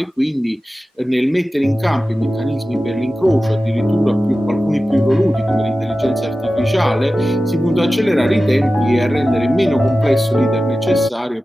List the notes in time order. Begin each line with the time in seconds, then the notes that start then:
1.63 A2
2.21 A3 C#4 E4
2.73 A3 C#4 E4
3.26 A2
3.78 G#3 D4 E4
4.33 G#3 D4 E4
4.90 A2 C#5
5.34 E5
5.48 A3 C#4 E4 F#5
5.90 E5
6.02 A3 C#4 E4 D5
6.44 C#5
6.57 A2 D5
6.85 B4
7.14 F#3 B3 D4 A4
7.70 F#3 B3 D4
8.17 G#2
8.21 D5
8.62 F#5
8.74 E3 B3 E4 G#5
9.14 F#5
9.27 E3 B3 E4 E5
9.66 D5
9.77 A2 E5
10.06 C#5
10.35 E3 A3 C#4 A4
10.87 E3 A3 C#4 C#5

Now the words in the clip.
e quindi eh, nel mettere in campo i meccanismi per l'incrocio, addirittura più, alcuni più evoluti come l'intelligenza intelligenza artificiale, si punta ad accelerare i tempi e a rendere meno complesso l'iter necessario